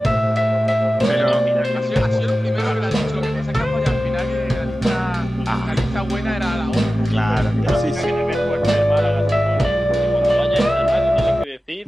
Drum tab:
RD |xxxxxxxxxxxx|xxxxxxxxxxxx|xxxxxxxxxxxx|
SD |---o----oo--|---o----oo-o|---o----oo-o|
BD |o-----o----o|o-o---o----o|o-----o----o|